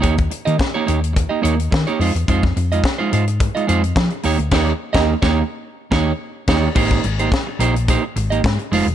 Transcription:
<<
  \new Staff \with { instrumentName = "Clean electric guitar" } { \time 4/4 \key aes \major \tempo 4 = 107 <bes ees' g' des''>16 r8 <bes ees' g' ees''>16 r16 <bes ees' g' des''>16 <bes ees' g' des''>16 r8 <bes ees' g' ees''>16 <bes ees' g' des''>16 r8 <bes ees' g' des''>16 <aes ees' f' c''>16 r16 | <aes ees' f' c''>16 r8 <aes ees' f' ees''>16 r16 <aes ees' f' c''>16 <aes ees' f' c''>16 r8 <aes ees' f' ees''>16 <aes ees' f' c''>16 r8. <bes ees' g' des''>16 r16 | <bes ees' g' des''>8 r16 <bes ees' g' ees''>8 <bes ees' g' des''>8 r8. <bes ees' g' des''>8 r8 <bes ees' g' des''>8 | <bes ees' g' c''>8 r16 <bes ees' g' c''>16 r8 <bes ees' g' c''>16 r16 <bes ees' g' c''>16 r8 <bes ees' g' ees''>16 r8 <aes ees' f' c''>16 r16 | }
  \new Staff \with { instrumentName = "Fingered electric bass" } { \clef bass \time 4/4 \key aes \major ees,8 r16 ees16 r8 ees,8. r16 ees,8 ees16 r16 f,16 fes,16 | f,8 f,8 r8 aes,8. r16 f,8 f16 r16 ees,16 d,16 | ees,8 r16 ees,8 ees,8 r8. ees,8 r8 ees,8 | aes,,8 aes,,8 r8 bes,,8. r16 aes,,8 aes,16 r16 f,,16 fes,,16 | }
  \new DrumStaff \with { instrumentName = "Drums" } \drummode { \time 4/4 <hh bd>16 <hh bd>16 hh16 hh16 <bd sn>8 hh16 hh16 <hh bd>8 hh16 hh16 <bd sn>16 hh16 hho16 hh16 | <hh bd>16 <bd sn>16 hh16 hh16 <bd sn>8 hh16 hh16 <hh bd>16 hh16 hh16 hh16 <bd sn>16 hh16 hho16 hh16 | <cymc bd sn>8. <bd sn>16 r16 <bd sn>8. r8 <bd sn>8 r8 <cymc bd sn>8 | <cymc bd>16 <bd sn>16 hh16 hh16 <bd sn>8 hh16 hh16 <hh bd>8 hh16 hh16 <bd sn>16 hh16 hho16 hh16 | }
>>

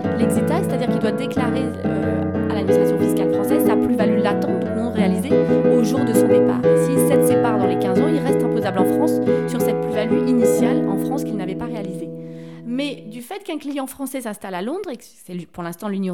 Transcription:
\new Staff \with { instrumentName = "Nylon-string guitar" } { \time 4/4 \key e \major \tempo 4 = 91 << { <e a cis'>16 <e a cis'>16 <e a cis'>8. <e a cis'>16 <e a cis'>8 <dis a cis'>8 r16 <dis a cis'>8. <dis a cis'>8 | <b dis' gis'>8 <b dis' gis'>8. <b dis' gis'>16 <b dis' gis'>16 r16 <fis a e'>8 <fis a e'>16 <fis a e'>8. <fis a e'>16 r16 | <b dis' gis'>16 <b dis' gis'>16 <b dis' gis'>8. <b dis' gis'>16 <b dis' gis'>16 r16 <b dis' gis'>16 r16 <b dis' gis'>16 <b dis' gis'>8. <b dis' gis'>16 r16 | <b dis' gis'>16 r16 <b dis' gis'>8 r16 <b dis' gis'>8. <b cis' gis'>16 r16 <b cis' gis'>8. <b cis' gis'>8 <b dis' gis'>16~ |
<b dis' gis'>8 r2. r8 | } \\ { fis,4 cis4 fis,4 fis,4 | e4 b,4 b,4 fis,4 | e4 b,4 e4 b,4 | e4 b,4 e4 e4 |
<e b dis' gis'>1 | } >> }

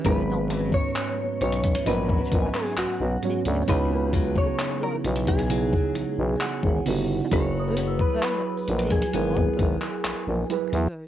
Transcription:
<<
  \new Staff \with { instrumentName = "Synth bell" } { \time 4/4 \key gis \minor \tempo 4 = 66 r2 dis''16 fis''16 gis''4~ gis''16 r16 | r2. fis''4 | b''16 dis'''16 e'''4~ e'''16 r2 r16 | }
  \new Staff \with { instrumentName = "Clean electric guitar" } { \time 4/4 \key gis \minor b'8. cis''8. cis''8 b'8. gis'16 fis'8. r16 | b'8. cis''8 ais'8 gis'4.~ gis'16 r8 | cis''8. b'16 b'8. gis'4.~ gis'16 r8 | }
  \new Staff \with { instrumentName = "Synth keys" } { \time 4/4 \key gis \minor <gis, fis b cis' b'>4~ <gis, fis b cis' b'>16 r8. <gis, fis b cis' b'>4 r8 <gis, fis b cis' cis''>8 | <cis b dis' e' fis'>4~ <cis b dis' e' fis'>16 r8. <cis b dis' e' gis'>4 r8 <cis b dis' e' fis'>8 | <fis e' gis' b'>4~ <fis e' gis' b'>16 r8. <fis e' gis' ais'>4 r8 <fis e' gis' b'>8 | }
  \new Staff \with { instrumentName = "Steel-string acoustic guitar" } { \clef bass \time 4/4 \key gis \minor gis,8 fis4. fis2 | cis8 fis4. fis2 | fis8 b4. b2 | }
  \new Staff \with { instrumentName = "FM bass" } { \clef bass \time 4/4 \key gis \minor gis,,4 r8 b,,8 ais,,8 ais,,16 r16 b,,16 b,,16 r16 d,16 | cis,4 r8 b,,4 b,,16 b,,16 r16 gis,,16 g,,8 | fis,,4 r8 ais,,8 gis,,8 gis,,16 r16 ais,,16 ais,,16 r16 e,16 | }
  \new DrumStaff \with { instrumentName = "Drums" } \drummode { \time 4/4 <hh bd>8 hh16 bd16 <hc hh>8 hh32 hh32 <hh bd>32 hh32 hh16 bd16 <hh bd>16 hc16 <hc hh>8 hh16 hh16 | <hh bd>8 <hh bd>16 bd16 <hc hh>8 hh32 hh32 <hh bd>32 hh32 hh16 bd16 hh8 <hc hh>16 bd16 hho8 | <hh bd>8 hh16 bd16 <hc hh>8 hh32 hh32 <hh bd>32 hh32 hh16 bd16 <hh bd>16 hc16 <hc hh>8 hh16 hh16 | }
>>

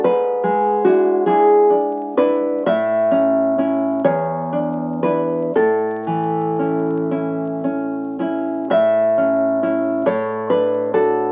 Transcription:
\new Staff \with { instrumentName = "Nylon-string guitar" } { \time 6/8 \key a \major \tempo 4. = 43 << { b'4 fis'8 gis'4 b'8 | e''4. cis''4 b'8 | a'4. r4. | e''4. cis''8 b'8 a'8 | } \\ { gis,8 gis8 <d' e'>8 <d' e'>8 d'8 <d' e'>8 | a,8 cis'8 <cis' e'>8 e,8 d'8 <d' e'>8 | a,8 e8 <cis' e'>8 <cis' e'>8 cis'8 <cis' e'>8 | a,8 cis'8 <cis' e'>8 a,8 d'8 <d' fis'>8 | } >> }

